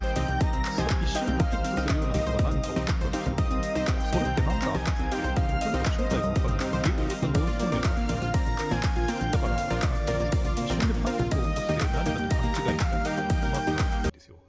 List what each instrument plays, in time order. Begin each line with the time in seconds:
Already playing: analog synth pad D#3 G3 C4 A#4, synth texture F5, analog synth lead G5, violin section G6
0.03 synth pluck C5, closed hi-hat, cabasa
0.16 analog synth bass C2, synth pluck C4, supersaw synth C4 D#4 G4 D#5, open hi-hat, high conga, low conga, cabasa
0.28 analog synth bass C2, closed hi-hat, cabasa
0.41 supersaw synth C4 D#4 G4 D#5, synth pluck D#5, analog synth lead A#5, violin section A#6, kick, closed hi-hat, cabasa
0.53 analog synth bass C2, synth pluck C4, closed hi-hat, cabasa
0.65 clap, open hi-hat, cabasa
0.78 analog synth bass C2, supersaw synth C4 D#4 G4 D#5, synth pluck C5, analog synth lead G#5, violin section G#6, closed hi-hat, high conga, cabasa
0.90 synth pluck C4, kick, clap, closed hi-hat, cabasa
1.03 analog synth bass C2, closed hi-hat
1.15 supersaw synth C4 D#4 G4 F5, synth pluck D#5, analog synth lead G5, violin section G6, open hi-hat, cabasa
1.27 analog synth bass C2, synth pluck C4, closed hi-hat, cabasa
1.40 supersaw synth C4 D#4 G4 D#5, analog synth lead F5, violin section F6, kick, closed hi-hat, high conga, cabasa
1.51 analog synth bass C2, synth pluck C5, closed hi-hat, cabasa
1.64 synth pluck C4, open hi-hat, cabasa
1.77 analog synth bass C2, supersaw synth C4 D#4 G4 D#5, closed hi-hat, cabasa
1.89 analog synth lead D#5, synth pluck D#5, violin section D#6, kick, clap, closed hi-hat, cabasa
2.02 synth pluck C4, closed hi-hat, cabasa
2.14 analog synth bass C2, supersaw synth C4 D#4 G4 D#5, open hi-hat, high conga, low conga, cabasa
2.26 analog synth bass C2, synth pluck C5, closed hi-hat, cabasa
2.39 supersaw synth C4 D#4 G4 D#5, synth pluck C4, kick, closed hi-hat, cabasa
2.51 analog synth bass C2, closed hi-hat, low conga, cabasa
2.64 synth pluck D#5, open hi-hat, cabasa
2.76 analog synth bass C2, supersaw synth C4 D#4 G4 D#5, synth pluck C4, closed hi-hat, high conga, cabasa
2.88 kick, clap, closed hi-hat, cabasa
3.01 analog synth bass C2, synth pluck C5, closed hi-hat
3.13 supersaw synth C4 D#4 G4 F5, synth pluck C4, open hi-hat, cabasa
3.25 analog synth bass C2, closed hi-hat, low conga, cabasa
3.38 supersaw synth C4 D#4 G4 D#5, analog synth lead D#5, synth pluck D#5, violin section D#6, kick, closed hi-hat, high conga, cabasa
3.51 analog synth bass C2, synth pluck C4, closed hi-hat, cabasa
3.63 open hi-hat, cabasa
3.75 analog synth bass C2, supersaw synth C4 D#4 G4 D#5, synth pluck C5, closed hi-hat, cabasa
3.87 synth pluck C4, analog synth lead G5, violin section G6, kick, clap, closed hi-hat, cabasa
4.00 closed hi-hat, cabasa
4.12 analog synth bass C2, supersaw synth C4 D#4 G4 D#5, synth pluck D#5, open hi-hat, high conga, low conga, cabasa
4.25 analog synth bass C2, synth pluck C4, closed hi-hat, cabasa
4.37 supersaw synth C4 D#4 G4 D#5, analog synth lead A#5, violin section A#6, kick, closed hi-hat, cabasa
4.50 analog synth bass C2, synth pluck C5, closed hi-hat, cabasa
4.62 synth pluck C4, clap, open hi-hat, cabasa
4.75 analog synth bass C2, supersaw synth C4 D#4 G4 D#5, analog synth lead G#5, violin section G#6, closed hi-hat, high conga, cabasa
4.87 synth pluck D#5, kick, clap, closed hi-hat, cabasa
4.99 analog synth bass C2, synth pluck C4, closed hi-hat
5.12 supersaw synth C4 D#4 G4 F5, analog synth lead G5, violin section G6, open hi-hat, cabasa
5.24 analog synth bass C2, synth pluck C5, closed hi-hat, cabasa
5.36 supersaw synth C4 D#4 G4 D#5, synth pluck C4, analog synth lead F5, violin section F6, kick, closed hi-hat, high conga, cabasa
5.49 analog synth bass C2, closed hi-hat, cabasa
5.61 synth pluck D#5, open hi-hat, cabasa
5.74 analog synth bass C2, supersaw synth C4 D#4 G4 D#5, synth pluck C4, closed hi-hat, cabasa
5.86 analog synth lead D#5, violin section D#6, kick, clap, closed hi-hat, cabasa
5.98 synth pluck C5, closed hi-hat, cabasa
6.10 analog synth bass C2, supersaw synth C4 D#4 G4 D#5, synth pluck C4, open hi-hat, high conga, low conga, cabasa
6.23 analog synth bass C2, closed hi-hat, cabasa
6.35 supersaw synth C4 D#4 G4 D#5, synth pluck D#5, kick, closed hi-hat, cabasa
6.48 analog synth bass G1, synth pluck C4, closed hi-hat, low conga, cabasa
6.60 supersaw synth C4 D#4 G4 F5, clap, open hi-hat, cabasa
6.73 analog synth bass C2, synth pluck C5, closed hi-hat, high conga, cabasa
6.85 synth pluck C4, kick, clap, closed hi-hat, cabasa
6.98 analog synth bass C2, supersaw synth C4 D#4 G4 D#5, closed hi-hat
7.10 synth pluck D#5, open hi-hat, cabasa
7.22 analog synth bass C2, synth pluck C4, closed hi-hat, low conga, cabasa
7.34 analog synth pad D3 A#3 F4, supersaw synth C4 F4 A#4 D5, analog synth lead D5, violin section D6, kick, closed hi-hat, ride, high conga, cabasa
7.47 analog synth bass A#1, synth pluck F4, closed hi-hat, cabasa
7.60 synth pluck A#3, open hi-hat, cabasa
7.72 analog synth bass A#1, supersaw synth C4 F4 A#4 D5, closed hi-hat, cabasa
7.84 synth pluck A#4, analog synth lead F5, violin section F6, kick, clap, closed hi-hat, ride, cabasa
7.97 synth pluck A#3, closed hi-hat, cabasa
8.09 analog synth bass A#1, supersaw synth C4 F4 A#4 D5, open hi-hat, high conga, low conga, cabasa
8.22 analog synth bass A#1, synth pluck F4, closed hi-hat, cabasa
8.34 synth pluck A#3, supersaw synth C4 F4 A#4 D5, analog synth lead A#5, violin section A#6, kick, closed hi-hat, ride, cabasa
8.46 analog synth bass A#1, closed hi-hat, cabasa
8.58 synth pluck A#4, clap, open hi-hat, cabasa
8.71 analog synth bass A#1, synth pluck A#3, supersaw synth C4 F4 A#4 D5, analog synth lead G#5, violin section G#6, closed hi-hat, high conga, cabasa
8.83 kick, clap, closed hi-hat, ride, cabasa
8.96 analog synth bass A#1, synth pluck F4, closed hi-hat
9.08 synth pluck A#3, supersaw synth C4 F4 A#4 F5, analog synth lead G5, violin section G6, open hi-hat, cabasa
9.21 analog synth bass A#1, closed hi-hat, cabasa
9.33 supersaw synth C4 F4 A#4 D5, synth pluck A#4, analog synth lead F5, violin section F6, kick, closed hi-hat, ride, high conga, cabasa
9.45 analog synth bass A#1, synth pluck A#3, closed hi-hat, cabasa
9.58 open hi-hat, cabasa
9.70 analog synth bass A#1, supersaw synth C4 F4 A#4 D5, synth pluck F4, closed hi-hat, cabasa
9.82 synth pluck A#3, analog synth lead D5, violin section D6, kick, clap, closed hi-hat, ride, cabasa
9.95 closed hi-hat, cabasa
10.07 analog synth bass A#1, supersaw synth C4 F4 A#4 D5, synth pluck A#4, open hi-hat, high conga, low conga, cabasa
10.20 analog synth bass A#1, synth pluck A#3, closed hi-hat, cabasa
10.32 supersaw synth C4 F4 A#4 D5, kick, closed hi-hat, ride, cabasa
10.45 analog synth bass A#1, synth pluck F4, closed hi-hat, low conga, cabasa
10.57 synth pluck A#3, open hi-hat, cabasa
10.69 analog synth bass A#1, supersaw synth C4 F4 A#4 D5, closed hi-hat, high conga, cabasa
10.81 synth pluck A#4, kick, clap, closed hi-hat, ride, cabasa
10.94 analog synth bass A#1, synth pluck A#3, closed hi-hat
11.06 supersaw synth C4 F4 A#4 F5, open hi-hat, cabasa
11.19 analog synth bass A#1, synth pluck F4, closed hi-hat, low conga, cabasa
11.31 analog synth pad D#3 G3 G4, supersaw synth A#3 D#4 G4 D#5, synth pluck A#3, analog synth lead D#5, violin section D#6, kick, closed hi-hat, ride, high conga, cabasa
11.44 analog synth bass D#2, closed hi-hat, cabasa
11.56 synth pluck D#5, open hi-hat, cabasa
11.69 analog synth bass D#2, supersaw synth A#3 D#4 G4 D#5, synth pluck A#3, closed hi-hat, cabasa
11.81 analog synth lead G5, violin section G6, kick, clap, closed hi-hat, ride, cabasa
11.93 synth pluck A#4, closed hi-hat, cabasa
12.06 analog synth bass D#2, supersaw synth A#3 D#4 G4 D#5, synth pluck A#3, open hi-hat, high conga, low conga, cabasa
12.18 analog synth bass D#2, closed hi-hat, cabasa
12.31 supersaw synth A#3 D#4 G4 D#5, synth pluck D#5, analog synth lead A#5, violin section A#6, kick, closed hi-hat, ride, cabasa
12.43 analog synth bass D#2, synth pluck A#3, closed hi-hat, cabasa
12.55 clap, open hi-hat, cabasa
12.68 analog synth bass D#2, supersaw synth A#3 D#4 G4 D#5, synth pluck A#4, closed hi-hat, high conga, cabasa
12.80 synth pluck A#3, analog synth lead F5, violin section F6, kick, clap, closed hi-hat, ride, cabasa
12.93 analog synth bass D#2, closed hi-hat
13.05 supersaw synth A#3 D#4 G4 F5, synth pluck D#5, analog synth lead G5, violin section G6, open hi-hat, cabasa
13.17 analog synth bass D#2, synth pluck A#3, closed hi-hat, cabasa
13.30 supersaw synth A#3 D#4 G4 D#5, kick, closed hi-hat, ride, high conga, cabasa
13.42 analog synth bass D#2, synth pluck A#4, closed hi-hat, cabasa
13.54 synth pluck A#3, open hi-hat, cabasa
13.67 analog synth bass D#2, supersaw synth A#3 D#4 G4 D#5, closed hi-hat, cabasa
13.79 synth pluck D#5, kick, clap, closed hi-hat, ride, cabasa
13.92 synth pluck A#3, closed hi-hat, cabasa
14.04 analog synth bass D#2, supersaw synth A#3 D#4 G4 D#5, open hi-hat, high conga, low conga, cabasa